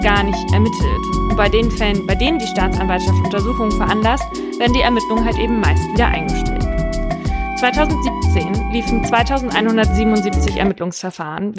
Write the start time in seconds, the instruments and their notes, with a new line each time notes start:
Already playing: tine electric piano F#3, flute F#5, synth texture C#6
0.00 sub bass F#1, tine electric piano A3 C#4 E4 F#4, shaker
0.16 flute A5, kick, shaker
0.33 low woodblock
0.48 sub bass F#2, flute B5, shaker
0.65 high conga, shaker
0.79 sub bass C#2, tine electric piano F#3 A3 C#4 E4 F#4, flute C#6, kick, shaker
1.09 sub bass F#1, tine electric piano F#3 A3 C#4, high conga
1.13 tine electric piano E4 F#4, shaker
1.30 low conga, low woodblock, shaker
1.44 kick, shaker
1.62 high conga, shaker
1.77 sub bass E1, shaker
1.94 high conga, shaker
2.09 sub bass F#1, flute F#5, kick, shaker
2.27 low woodblock
2.42 shaker
2.55 sub bass F#1, tine electric piano F#3 A3 C#4, shaker
2.60 tine electric piano E4 F#4
2.73 flute A5, kick, shaker
3.06 sub bass F#2, flute B5, shaker
3.23 high conga, low woodblock, shaker
3.33 flute D6
3.38 flute C#6, kick, shaker
3.68 sub bass E1, tine electric piano F#3 A3 C#4 E4 F#4, shaker
3.87 low conga, shaker
4.02 kick, shaker
4.20 low woodblock, shaker
4.31 tine electric piano B3 D4 F#4, shaker
4.36 tine electric piano E4 G4
4.52 shaker
4.67 sub bass E1, flute B5, kick, shaker
5.00 shaker
5.14 sub bass E1, tine electric piano B3 D4 F#4, low woodblock, shaker
5.18 tine electric piano E4 G4
5.31 flute A5, kick, shaker
5.64 sub bass E2, shaker
5.80 high conga, shaker
5.95 sub bass B1, tine electric piano F#3 B3 D4 E4 G4, kick, shaker
5.99 flute G5
6.14 low woodblock
6.25 sub bass E1, tine electric piano G3 B3 D4, high conga, shaker
6.30 tine electric piano E4 G4, flute F#5
6.46 low conga, shaker
6.60 flute E5, kick, shaker
6.78 high conga, shaker
6.93 sub bass D1, shaker
7.09 high conga, low woodblock, shaker
7.25 sub bass E1, flute G5, kick, shaker
7.58 shaker
7.72 sub bass E1, tine electric piano G3 B3 D4, shaker
7.77 tine electric piano E4 G4
7.90 flute B5, kick, shaker
8.07 low woodblock
8.22 sub bass E2, flute G5, shaker
8.39 high conga, shaker
8.54 flute G5, kick, shaker
8.85 sub bass D1, tine electric piano F#3 B3 D4 E4 G4, shaker
9.03 low conga, low woodblock, shaker
9.19 kick, shaker
9.37 shaker
9.48 tine electric piano F#3 C#4 D4, shaker
9.53 tine electric piano E4 A4
9.69 shaker
9.83 sub bass D2, flute F#5, kick, open hi-hat, shaker
10.16 shaker
10.30 sub bass D2, tine electric piano F#3 C#4 D4, open hi-hat, shaker
10.35 tine electric piano E4 A4
10.48 flute A5, finger snap, kick, open hi-hat, shaker
10.65 low woodblock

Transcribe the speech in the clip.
gar nicht ermittelt. Und bei den Fällen, bei denen die Staatsanwaltschaft Untersuchungen veranlasst, werden die Ermittlungen halt eben meist wieder eingestellt. 2017 liefen 2177 Ermittlungsverfahren